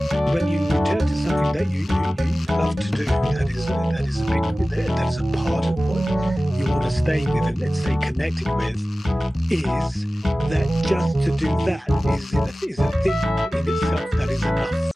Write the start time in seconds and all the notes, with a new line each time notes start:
Already playing: C#5
0.11 D2 D4 F#4 A4 D5, bombo rim, cowbell, high conga, short guiro
0.27 low conga, short guiro
0.40 F#2 D4, cowbell, high conga, long guiro
0.70 F#2 D4 E4 F#4 A4, bombo low, bombo rim, cowbell, high conga, low conga, short guiro
0.85 short guiro
1.00 D2 D4, bombo low, cowbell, high conga, long guiro
1.09 D4
1.29 D2 D4 F#4 A4, bombo rim, cowbell, high conga, short guiro
1.44 short guiro
1.59 F#2, cowbell, high conga, long guiro
1.88 F#2 D4 F#4 A4, bombo low, bombo rim, cowbell, high conga, short guiro
2.03 bombo rim, short guiro
2.18 E2, bombo low, cowbell, high conga, long guiro
2.48 E2 B3 E4 G#4, bombo rim, cowbell, high conga, short guiro
2.63 high conga, short guiro
2.77 G#2, cowbell, high conga, long guiro
2.93 low conga
3.07 B1 B3 E4 G#4, bombo low, bombo rim, cowbell, low conga, short guiro
3.23 D3, low conga, short guiro
3.37 A1 C#3, bombo low, high conga, long guiro
3.52 E3
3.68 E2 C#4 E4 A4, bombo rim, high conga, short guiro
3.83 E3, short guiro
3.98 C#2 C#3, high conga, long guiro
4.13 A2
4.27 E2 C#4 E4 A4, bombo low, bombo rim, high conga, short guiro
4.43 G#2, bombo rim, short guiro
4.57 A1 A2, bombo low, high conga, long guiro
4.75 A2
4.87 E2 B2 C#4 E4 A4, bombo rim, high conga, short guiro
5.03 short guiro
5.17 C#2 A2, high conga, long guiro
5.47 E2 C#4 E4 A4, bombo low, bombo rim, high conga, short guiro
5.62 E3, short guiro
5.76 D2 D3, bombo low, high conga, long guiro
5.92 F#3
6.07 A1 D4 F#4 A4, bombo rim, high conga, short guiro
6.21 F#3, short guiro
6.37 F#2 D3, high conga, long guiro
6.51 B2
6.66 A1 C#3 D4 F#4 A4, bombo low, bombo rim, high conga, short guiro
6.81 B2, bombo rim, short guiro
6.96 D2, bombo low, high conga, long guiro
7.10 C#3
7.26 A1 D3 D4 F#4 A4, bombo rim, high conga, short guiro
7.40 E3, short guiro
7.56 F#2 D3, high conga, long guiro
7.86 D2 D4 F#4 A4, bombo low, bombo rim, high conga, short guiro
8.01 short guiro
8.15 E2, bombo low, high conga, long guiro
8.45 B1 B3 E4 G#4, bombo rim, high conga, short guiro
8.60 short guiro
8.74 G#2, high conga, long guiro
9.05 B1 B3 E4 G#4, bombo low, bombo rim, high conga, short guiro
9.20 bombo rim, short guiro
9.35 E2, bombo low, high conga, long guiro
9.64 B1 B3 E4 G#4, bombo rim, high conga, short guiro
9.80 short guiro
9.95 G#2, high conga, long guiro
10.24 B1 B3 E4 G#4, bombo low, bombo rim, high conga, short guiro
10.39 D3, bombo rim, short guiro
10.54 A1 C#3, bombo low, high conga, long guiro
10.69 E3
10.84 E2 C#4 E4 A4, bombo rim, high conga, short guiro
10.97 E3, short guiro
11.13 C#2 C#3, high conga, long guiro
11.28 C#3
11.43 E2 B2 C#4 E4 A4, bombo low, bombo rim, high conga, short guiro
11.58 A2, short guiro
11.88 A1 C#3 C#4 E4 A4, bombo low, high conga, long guiro
12.04 A1 C#3 C#4 E4 A4, bombo low, high conga, long guiro
12.33 A1 C#3 C#4 E4 A4, bombo low, high conga, long guiro
12.78 A1 C#3 C#4 E4 A4 D5, bombo low, high conga, long guiro
12.92 A1 C#5, bombo low, high timbale, long guiro
13.08 E5
13.23 C#4 E4 A4, bombo rim, high conga, high timbale, short guiro
13.37 E5, high timbale, short guiro
13.52 E2 C#5, high conga, high timbale, long guiro
13.67 A4
13.81 E2 C#4 E4 A4, bombo low, bombo rim, high conga, high timbale, short guiro
13.96 B4, bombo rim, high timbale, short guiro
14.12 A1 A4, bombo low, high conga, high timbale, long guiro
14.28 C#5
14.41 C#4 E4 A4 B4, bombo rim, high conga, high timbale, short guiro
14.57 high timbale, short guiro
14.71 E2 C#5, high conga, high timbale, long guiro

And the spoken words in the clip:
when you return to something that you you you, you love to do, that is uh, that is a big that, that is a part of what you want to stay with and, and stay connected with, is that just to do that is in a, is a thing in itself that is enough.